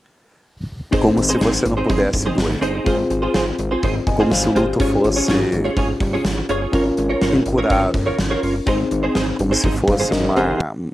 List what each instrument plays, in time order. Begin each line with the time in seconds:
0.91 analog synth bass G#1, tine electric piano C4 D#4 G#4 C5, clean electric guitar C4 D#4 G#4 C5, kick, closed hi-hat
1.05 muted clean electric guitar stroke
1.17 analog synth bass G#1, muted clean electric guitar stroke, closed hi-hat
1.29 clean electric guitar C4 D#4 G#4 C5
1.41 analog synth bass G#1, clean electric guitar C4 D#4 G#4 C5, snare, closed hi-hat
1.53 muted clean electric guitar stroke
1.65 analog synth bass G#1, muted clean electric guitar stroke, closed hi-hat
1.77 clean electric guitar C4 D#4 G#4 C5
1.89 analog synth bass G#1, clean electric guitar C4 D#4 G#4 C5, kick, closed hi-hat
2.01 muted clean electric guitar stroke
2.13 analog synth bass G1, muted clean electric guitar stroke, kick, closed hi-hat
2.26 clean electric guitar C4 D#4 G#4 C5
2.37 analog synth bass G#1, muted clean electric guitar stroke, snare, closed hi-hat
2.50 muted clean electric guitar stroke
2.61 analog synth bass G1, clean electric guitar C4 D#4 G#4 C5, closed hi-hat
2.74 clean electric guitar C4 D#4 G#4 C5
2.84 analog synth bass G#1, tine electric piano C4 F4 G#4 C5, clean electric guitar C4 F4 G#4 C5, kick, closed hi-hat
2.98 muted clean electric guitar stroke
3.10 analog synth bass G#1, muted clean electric guitar stroke, closed hi-hat
3.22 clean electric guitar C4 F4 G#4 C5
3.34 analog synth bass G#1, clean electric guitar C4 F4 G#4 C5, snare, closed hi-hat
3.46 muted clean electric guitar stroke
3.58 analog synth bass G#1, muted clean electric guitar stroke, closed hi-hat
3.71 clean electric guitar C4 F4 G#4 C5
3.83 analog synth bass G#1, clean electric guitar C4 F4 G#4 C5, kick, closed hi-hat
3.95 muted clean electric guitar stroke
4.07 analog synth bass G1, tine electric piano D#5 G#5, muted clean electric guitar stroke, kick, closed hi-hat
4.20 clean electric guitar C4 F4 G#4 C5
4.31 analog synth bass G#1, tine electric piano C5 F5, snare, closed hi-hat
4.43 muted clean electric guitar stroke
4.55 analog synth bass G1, clean electric guitar C4 F4 G#4 C5, tine electric piano G4 C5, closed hi-hat
4.68 muted clean electric guitar stroke
4.78 analog synth bass G#1, tine electric piano C#4 F4 G#4 C#5, clean electric guitar C#4 F4 G#4 C#5, kick, closed hi-hat
4.92 muted clean electric guitar stroke
5.04 analog synth bass G#1, muted clean electric guitar stroke, closed hi-hat
5.16 clean electric guitar C#4 F4 G#4 C#5
5.28 analog synth bass G#1, clean electric guitar C#4 F4 G#4 C#5, snare, closed hi-hat
5.40 muted clean electric guitar stroke
5.52 analog synth bass G#1, muted clean electric guitar stroke, closed hi-hat
5.64 clean electric guitar C#4 F4 G#4 C#5
5.77 analog synth bass G#1, clean electric guitar C#4 F4 G#4 C#5, kick, closed hi-hat
5.89 muted clean electric guitar stroke
6.00 analog synth bass G1, muted clean electric guitar stroke, kick, closed hi-hat
6.13 clean electric guitar C#4 F4 G#4 C#5
6.25 analog synth bass G#1, muted clean electric guitar stroke, snare, closed hi-hat
6.38 muted clean electric guitar stroke
6.49 analog synth bass G1, clean electric guitar C#4 F4 G#4 C#5, closed hi-hat
6.61 clean electric guitar C#4 F4 G#4 C#5
6.72 analog synth bass G#1, tine electric piano C#4 F4 A#4 C#5, clean electric guitar C#4 F4 A#4 C#5, kick, closed hi-hat
6.86 muted clean electric guitar stroke
6.97 analog synth bass G#1, muted clean electric guitar stroke, closed hi-hat
7.09 clean electric guitar C#4 F4 A#4 C#5
7.21 analog synth bass G#1, clean electric guitar C#4 F4 A#4 C#5, snare, closed hi-hat
7.34 muted clean electric guitar stroke
7.46 analog synth bass G#1, muted clean electric guitar stroke, closed hi-hat
7.58 clean electric guitar C#4 F4 A#4 C#5
7.70 analog synth bass G#1, clean electric guitar C#4 F4 A#4 C#5, kick, closed hi-hat
7.81 muted clean electric guitar stroke
7.94 analog synth bass G1, muted clean electric guitar stroke, kick, closed hi-hat
8.06 clean electric guitar C#4 F4 A#4 C#5
8.18 analog synth bass G#1, muted clean electric guitar stroke, snare, closed hi-hat
8.30 clean electric guitar C#4 F4 A#4 C#5
8.42 analog synth bass G1, clean electric guitar C#4 F4 A#4 C#5, open hi-hat
8.55 muted clean electric guitar stroke
8.66 analog synth bass G#1, tine electric piano C4 D#4 G#4 C5, clean electric guitar C4 D#4 G#4 C5, kick, closed hi-hat
8.79 muted clean electric guitar stroke
8.91 analog synth bass G#1, muted clean electric guitar stroke, closed hi-hat
9.03 clean electric guitar C4 D#4 G#4 C5
9.15 analog synth bass G#1, clean electric guitar C4 D#4 G#4 C5, snare, closed hi-hat
9.27 muted clean electric guitar stroke
9.39 analog synth bass G#1, muted clean electric guitar stroke, closed hi-hat
9.51 clean electric guitar C4 D#4 G#4 C5
9.63 analog synth bass G#1, clean electric guitar C4 D#4 G#4 C5, kick, closed hi-hat
9.76 muted clean electric guitar stroke
9.88 analog synth bass G1, tine electric piano C5 F5, muted clean electric guitar stroke, kick, closed hi-hat
10.00 clean electric guitar C4 D#4 G#4 C5
10.12 analog synth bass G#1, tine electric piano A#4 D#5, muted clean electric guitar stroke, snare, closed hi-hat
10.24 muted clean electric guitar stroke
10.35 analog synth bass G1, clean electric guitar C4 D#4 G#4 C5, tine electric piano G4 C5, closed hi-hat
10.48 clean electric guitar C4 D#4 G#4 C5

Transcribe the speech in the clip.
Como se você não pudesse doer. Como se o luto fosse incurável. Como se fosse uma,